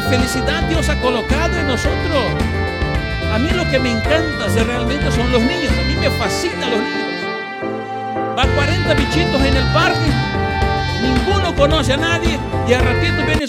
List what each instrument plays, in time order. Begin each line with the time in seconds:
Already playing: string section G3 A#3 F4 G4 G5, muted trumpet A#4
0.05 fingered electric bass G2, grand piano A#3 C4 F4 A4, closed hi-hat
0.20 kick, snare, clap, tambourine
0.33 fingered electric bass C2, grand piano A#3 C4 F4 A4, closed hi-hat
0.47 grand piano G2 D3, muted trumpet G4, closed hi-hat, tambourine
0.61 fingered electric bass D2, grand piano A#3 C4 F4 A4, kick, closed hi-hat
0.73 fingered electric bass C2, string section C3 D4 E4 A4 A5, grand piano C3 G3, muted trumpet A4, kick, closed hi-hat, tambourine
0.90 closed hi-hat
1.02 grand piano A#3 D4 E4 A4, closed hi-hat, tambourine
1.17 grand piano E4 A4, closed hi-hat
1.30 fingered electric bass C2, grand piano E4 A4, muted trumpet F4, kick, snare, clap, tambourine
1.44 grand piano C3 G3, closed hi-hat
1.56 fingered electric bass F1, string section F3 G4 A4 C5 C6, grand piano A3 D4 G4, open hi-hat, tambourine
1.74 closed hi-hat
1.84 fingered electric bass F1, grand piano A3 D4 G4, muted trumpet G4, kick, closed hi-hat, tambourine
2.00 closed hi-hat
2.12 grand piano F3, closed hi-hat, tambourine
2.26 fingered electric bass D2, grand piano A3 D4 G4, closed hi-hat
2.35 muted trumpet A#4
2.40 fingered electric bass F2, muted trumpet A4, kick, snare, clap, tambourine
2.53 grand piano A3 D4 G4, closed hi-hat
2.67 grand piano F3, closed hi-hat, tambourine
2.80 fingered electric bass D2, grand piano A3 D4 G4, kick, snare, closed hi-hat
2.93 fingered electric bass A1, grand piano A2 E3, string section A3 C4 E5 E6, muted trumpet G4, kick, closed hi-hat, tambourine
3.10 closed hi-hat
3.21 fingered electric bass E2, grand piano C4 E4 G4, closed hi-hat, tambourine
3.36 grand piano E4 G4, closed hi-hat
3.50 fingered electric bass D2, grand piano E4 G4, muted trumpet C5, kick, snare, clap, tambourine
3.64 grand piano A2 E3, closed hi-hat
3.76 fingered electric bass F#1, grand piano C4 E4 G4, open hi-hat, tambourine
3.93 closed hi-hat
4.04 fingered electric bass G1, string section G3 A#3 F4 D5 D6, grand piano A#3 C4 F4 A4, muted trumpet A#4, kick, closed hi-hat, tambourine
4.20 closed hi-hat
4.32 grand piano G2 D3, closed hi-hat, tambourine
4.47 fingered electric bass G2, grand piano A#3 C4 F4 A4, closed hi-hat
4.59 kick, snare, clap, tambourine
4.73 fingered electric bass C2, grand piano A#3 C4 F4 A4, closed hi-hat
4.87 grand piano G2 D3, muted trumpet G4, closed hi-hat, tambourine
5.01 fingered electric bass D2, grand piano A#3 C4 F4 A4, kick, snare, closed hi-hat
5.14 fingered electric bass C2, grand piano C3 G3, string section C3 D4 E4 A4 C5 C6, muted trumpet A4, kick, closed hi-hat, tambourine
5.30 closed hi-hat
5.42 grand piano A#3 D4 E4 A4, closed hi-hat, tambourine
5.57 grand piano E4 A4, closed hi-hat
5.69 fingered electric bass C2, grand piano E4 A4, muted trumpet C5, kick, snare, clap, tambourine
5.83 grand piano C3 G3, closed hi-hat
5.96 fingered electric bass F1, string section F3 G4 A4 A5, grand piano A3 D4 G4, open hi-hat
6.13 closed hi-hat
6.24 grand piano A3 D4 G4, muted trumpet A4
6.52 grand piano F3, muted trumpet G4
6.66 grand piano A3 D4 G4
6.94 grand piano A3 D4 G4
7.08 grand piano F3
7.22 grand piano A3 D4 G4
7.34 string section A3 C4 G4 G5
7.62 grand piano A2 C4 E4 G4
7.76 grand piano E4 G4
8.16 grand piano A2 C4 E4 G4
8.31 grand piano E4 G4
8.43 fingered electric bass G1, string section G3 A#3 F4 A4 A5, grand piano A#3 C4 F4 A4, muted trumpet F4, kick, crash, tambourine
8.59 closed hi-hat
8.70 grand piano G2 D3, closed hi-hat, tambourine
8.85 fingered electric bass A#1, grand piano A#3 C4 F4 A4, closed hi-hat
8.97 muted trumpet A4, kick, snare, clap, tambourine
9.12 fingered electric bass D2, grand piano A#3 C4 F4 A4, closed hi-hat
9.25 grand piano G2 D3, open hi-hat, tambourine
9.40 fingered electric bass C2, grand piano A#3 C4 F4 A4, kick, snare, closed hi-hat
9.51 fingered electric bass C2, grand piano C3 G3, string section C3 D4 E4 G4 G5 A5, muted trumpet A#4, kick, closed hi-hat
9.67 fingered electric bass C3, closed hi-hat
9.80 grand piano A#3 D4 E4 A4, closed hi-hat, tambourine
9.94 fingered electric bass A#2, grand piano E4 A4, closed hi-hat
10.07 fingered electric bass C3, grand piano E4 A4, muted trumpet G4, kick, snare, clap, tambourine
10.22 grand piano C3 G3, closed hi-hat
10.34 fingered electric bass F1, string section F3 G4 G5, grand piano A3 D4 G4, muted trumpet G4, open hi-hat
10.49 fingered electric bass E1, closed hi-hat
10.61 fingered electric bass F1, grand piano A3 D4 G4, kick, closed hi-hat, tambourine
10.77 closed hi-hat
10.88 grand piano F3, closed hi-hat, tambourine
11.03 fingered electric bass C2, grand piano A3 D4 G4, closed hi-hat
11.16 kick, snare, clap, tambourine
11.30 fingered electric bass F2, grand piano A3 D4 G4, closed hi-hat
11.42 grand piano F3, open hi-hat, tambourine
11.57 fingered electric bass D2, grand piano A3 D4 G4, kick, snare, closed hi-hat
11.70 fingered electric bass A1, grand piano A2 E3, string section A3 C4 G4 A4 A5, kick, closed hi-hat, tambourine
11.85 fingered electric bass A2, closed hi-hat
11.97 grand piano C4 E4 G4, closed hi-hat, tambourine
12.12 fingered electric bass A2, grand piano E4 G4, closed hi-hat
12.25 grand piano E4 G4, kick, snare, clap, tambourine
12.39 grand piano A2 E3, closed hi-hat
12.52 fingered electric bass F#1, grand piano C4 E4 G4, open hi-hat, tambourine
12.68 closed hi-hat
12.79 fingered electric bass G1, string section G3 A#3 F4 A#5, grand piano A#3 C4 F4 A4, muted trumpet F4, kick, closed hi-hat, tambourine
12.96 closed hi-hat
13.07 grand piano G2 D3, closed hi-hat, tambourine
13.21 fingered electric bass A#1, grand piano A#3 C4 F4 A4, closed hi-hat
13.28 muted trumpet A#4
13.34 muted trumpet A4, kick, snare, clap, tambourine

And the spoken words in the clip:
felicidad Dios ha colocado en nosotros. A mí lo que me encanta realmente son los niños. A mí me fascinan los niños. Va 40 bichitos en el parque Ninguno conoce a nadie y al ratito viene